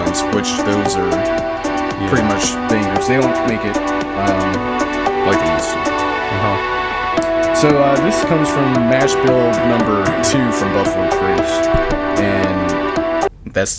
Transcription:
Already playing: string section E3 B3 E4 F#4
0.00 string section G4
0.06 felt piano D4, shaker
0.20 shaker
0.33 felt piano B3, kick, shaker
0.58 felt piano D4, shaker
0.72 shaker
0.85 felt piano G4, kick, shaker
1.11 felt piano E4, shaker
1.25 shaker
1.38 kick, shaker
1.64 felt piano D4, shaker
1.77 shaker
1.90 kick, shaker
2.16 felt piano D4, shaker
2.30 shaker
2.43 felt piano B3, kick, shaker
2.69 felt piano D4, shaker
2.82 shaker
2.96 felt piano G4, kick, shaker
3.22 felt piano E4, shaker
3.35 shaker
3.48 kick, shaker
3.74 felt piano D4, shaker
3.87 shaker
4.01 string section A4, kick, shaker
4.27 felt piano D4, shaker
4.40 shaker
4.53 felt piano B3, kick, shaker
4.80 felt piano D4, shaker
4.93 shaker
5.06 felt piano G4, kick, shaker
5.32 felt piano E4, shaker
5.46 shaker
5.59 kick, shaker
5.85 felt piano D4, shaker
5.98 shaker
6.77 high tom
6.91 mid tom
7.03 mid tom
7.17 felt piano E4, kick
7.43 sub bass E1, shaker
7.69 felt piano D4, kick
7.86 string section G4
7.96 sub bass E1, felt piano E4, shaker
8.22 felt piano D4, kick
8.48 sub bass E1, shaker
8.75 felt piano E4, kick
9.01 sub bass E1, felt piano G4, shaker
9.27 felt piano E4, kick
9.53 sub bass E1, shaker
9.80 felt piano D4, kick
10.06 sub bass E1, felt piano E4, shaker
10.32 felt piano D4, kick
10.58 sub bass E1, shaker
10.85 felt piano E4, kick
11.10 sub bass E1, felt piano G4, shaker
11.38 felt piano E4, kick
11.63 sub bass E1, shaker
11.91 felt piano D4, kick
12.16 sub bass E1, felt piano E4, shaker
12.43 felt piano D4, kick
12.69 sub bass E1, shaker
12.96 felt piano E4, kick
13.21 sub bass E1, felt piano G4, shaker

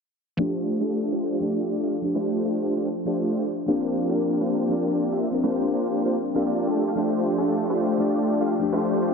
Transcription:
0.37 synth keys F3 A3 D4, supersaw synth A3 D4 F4 G4 C5
0.41 synth keys G4
0.80 supersaw synth A3 D4 F4 G4 A4
1.12 supersaw synth A3 D4 F4 G4 C5
1.40 synth keys F3 A3 D4, supersaw synth A3 D4 F4 G4 D5
1.44 synth keys G4
1.83 supersaw synth A3 D4 F4 G4 F5
2.02 synth keys F3 A3 D4 G4
2.15 supersaw synth A3 D4 F4 G4 C5
2.45 supersaw synth A3 D4 F4 G4 C5
2.77 supersaw synth A3 D4 F4 G4 C5
3.05 synth keys F3 A3 D4 G4, supersaw synth A3 D4 F4 G4 C5
3.66 synth keys F3 C4 D4 A#4, supersaw synth A#3 D4 F4 G4 C5
4.09 supersaw synth A#3 D4 F4 G4 A#4
4.41 supersaw synth A#3 D4 F4 G4 C5
4.69 synth keys F3 C4 D4 A#4, supersaw synth A#3 D4 F4 G4 D5
5.12 supersaw synth A#3 D4 F4 G4 E5
5.30 synth keys F3 C4 D4 A#4
5.43 supersaw synth A#3 D4 F4 G4 C5
5.74 supersaw synth A#3 D4 F4 G4 C5
6.05 supersaw synth A#3 D4 F4 G4 C5
6.34 synth keys F3 C4 D4 A#4, supersaw synth A#3 D4 F4 G4 E5
6.46 supersaw synth A#3 D4 F4 G4 D5
6.67 supersaw synth A3 D4 F4 G4 A4
6.88 supersaw synth A3 D4 F4 G4 F5
6.95 synth keys F3 A3 D4 G4, supersaw synth A3 D4 F4 G4 C5
7.38 supersaw synth A3 D4 F4 G4 A4
7.70 supersaw synth A3 D4 F4 G4 C5
7.98 synth keys F3 A3 D4 G4, supersaw synth A3 D4 F4 G4 D5
8.41 supersaw synth A3 D4 F4 G4 F5
8.59 synth keys F3 A3 D4
8.63 synth keys G4
8.72 supersaw synth A3 D4 F4 G4 C5
9.02 supersaw synth A3 D4 F4 G4 C5

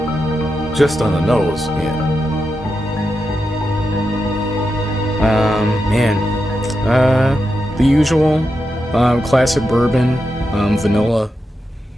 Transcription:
Already playing: double bass section D#2, cello section D#2, viola section D#4, violin section A#4 G5, synth texture A#4 D#5 G5
0.08 marimba D#3
0.41 marimba D#4
0.73 marimba D#3
1.05 marimba D#3
1.37 marimba D#4
1.68 marimba D#3
2.00 marimba D#3
2.32 marimba D#4
2.64 double bass section G#1, marimba G#2, cello section G#2, viola section D#4, violin section B4 A#5, synth texture B4 D#5 A#5, taiko
2.97 marimba G#3
3.29 marimba G#2, taiko
3.61 marimba G#2
3.77 taiko
3.93 marimba G#3
4.25 marimba G#2, taiko
4.57 marimba G#2
4.73 taiko
4.88 marimba G#3
5.20 marimba G#2, taiko
5.53 marimba G#3
5.85 marimba G#2, taiko
6.17 marimba G#2
6.34 taiko
6.50 marimba G#3
6.82 marimba G#2, taiko
7.14 marimba G#2
7.31 taiko
7.47 marimba G#3
7.79 double bass section E1, cello section E2, marimba E2, viola section E4, synth texture B4 E5 G5, violin section B4 G5, taiko
8.12 marimba E3
8.43 marimba E2, taiko
8.77 marimba E2
8.92 taiko
9.09 marimba E3
9.41 marimba E2, taiko
9.75 marimba E2
9.91 taiko
10.09 marimba E3
10.41 marimba E2, taiko
10.75 marimba E3

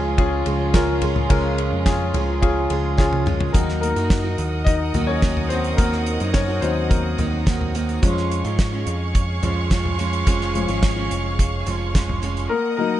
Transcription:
Already playing: picked electric bass C#2, grand piano C#3 C#4 F4 G#4, steel-string acoustic guitar F3 G#3 F4 G#4, string section G#3 C#4 F4
0.18 grand piano C#4 F4 G#4, kick, ride
0.46 picked electric bass C#2, steel-string acoustic guitar F3 G#3 F4 G#4, ride
0.73 steel-string acoustic guitar F3 G#3 F4 G#4, grand piano C#4 F4 A#4, kick, snare, ride
1.02 steel-string acoustic guitar F3 G#3 F4 G#4, floor tom, ride
1.16 floor tom
1.29 picked electric bass C#2, grand piano C#3 C#4 F4 A#4, steel-string acoustic guitar C#3 F3 G#3 F4 G#4, kick, ride
1.58 ride
1.72 picked electric bass F2
1.86 grand piano C#4 F4 G#4, kick, snare, ride
2.14 picked electric bass C#2, steel-string acoustic guitar F3 G#3 F4 G#4, floor tom, ride
2.42 grand piano C#4 F4 G#4, kick, ride
2.70 picked electric bass C#2, steel-string acoustic guitar F3 G#3 F4 G#4, ride
2.97 steel-string acoustic guitar F3 G#3 F4 G#4, grand piano C#4 F4 G#4, kick, snare
3.13 high tom
3.26 steel-string acoustic guitar F3 G#3 F4 G#4, mid tom
3.41 floor tom
3.53 picked electric bass D#2, steel-string acoustic guitar D#3 A#3 D#4 F#4, grand piano F#3 A#3 D#4 A#4, string section A#4 D#5 F#5 D#6, kick, closed hi-hat
3.69 snare
3.81 grand piano A#3 A#4, closed hi-hat
3.96 picked electric bass F#2, steel-string acoustic guitar A#3 D#4 F#4, closed hi-hat
4.10 kick, snare, closed hi-hat
4.24 steel-string acoustic guitar A#3 D#4 F#4
4.38 picked electric bass D#2, closed hi-hat
4.64 grand piano D#4 D#5, kick, closed hi-hat
4.94 picked electric bass D#2, steel-string acoustic guitar D#3 A#3 D#4 F#4, grand piano F#3 A#3 D#4, closed hi-hat, floor tom
5.07 grand piano C#4 C#5
5.22 steel-string acoustic guitar D#3 A#3 D#4 F#4, kick, snare, closed hi-hat
5.37 floor tom
5.49 steel-string acoustic guitar D#3 A#3 D#4, grand piano C4 C5, closed hi-hat
5.53 steel-string acoustic guitar F#4
5.64 closed hi-hat
5.77 picked electric bass D#2, steel-string acoustic guitar D#3 A#3 D#4 F#4, grand piano A#3 A#4, kick, closed hi-hat
5.92 snare
6.06 closed hi-hat
6.20 picked electric bass F#2, steel-string acoustic guitar A#3 D#4 F#4, closed hi-hat
6.33 grand piano C#4 C#5, kick, snare, closed hi-hat
6.48 steel-string acoustic guitar A#3 D#4 F#4
6.61 picked electric bass D#2, grand piano F#3 A#3 C4 D#4 C5, closed hi-hat
6.89 grand piano A#3 A#4, kick, closed hi-hat
7.18 picked electric bass D#2, steel-string acoustic guitar D#3 A#3 D#4 F#4, closed hi-hat, floor tom
7.46 steel-string acoustic guitar D#3 A#3 D#4 F#4, kick, snare, closed hi-hat
7.61 floor tom
7.74 steel-string acoustic guitar D#3 A#3 D#4 F#4, closed hi-hat
7.89 closed hi-hat
8.02 picked electric bass F2, grand piano F3 G#3 C#4, steel-string acoustic guitar F3 G#3 C#4 F4, string section G#4 C#5 F5 C#6, kick, closed hi-hat
8.17 snare
8.31 closed hi-hat
8.44 picked electric bass G#2, steel-string acoustic guitar G#3 C#4 F4, closed hi-hat
8.59 kick, snare, closed hi-hat
8.72 steel-string acoustic guitar G#3 C#4 F4
8.87 picked electric bass F2, closed hi-hat
9.15 kick, closed hi-hat
9.42 picked electric bass F2, steel-string acoustic guitar F3 G#3 C#4 F4, closed hi-hat, floor tom
9.70 steel-string acoustic guitar F3 G#3 C#4 F4, kick, snare, closed hi-hat
9.85 floor tom
9.98 steel-string acoustic guitar F3 G#3 C#4 F4, closed hi-hat
10.13 closed hi-hat
10.26 picked electric bass F1, steel-string acoustic guitar F3 G#3 C#4 F4, kick, closed hi-hat
10.41 snare
10.55 grand piano F3 G#3 C#4, closed hi-hat
10.68 picked electric bass G#1, steel-string acoustic guitar G#3 C#4 F4, closed hi-hat
10.83 kick, snare, closed hi-hat
10.96 steel-string acoustic guitar G#3 C#4 F4
11.11 picked electric bass F1, closed hi-hat
11.39 kick, closed hi-hat
11.66 picked electric bass F1, steel-string acoustic guitar F3 G#3 C#4 F4, closed hi-hat
11.94 steel-string acoustic guitar F3 G#3 C#4 F4, kick, snare, closed hi-hat
12.09 floor tom
12.22 steel-string acoustic guitar F3 G#3 C#4 F4, closed hi-hat
12.37 closed hi-hat
12.49 grand piano A#3 A#4, string section A#4 D#5 F#5 D#6
12.77 grand piano F#3 A#3 D#4 A#4

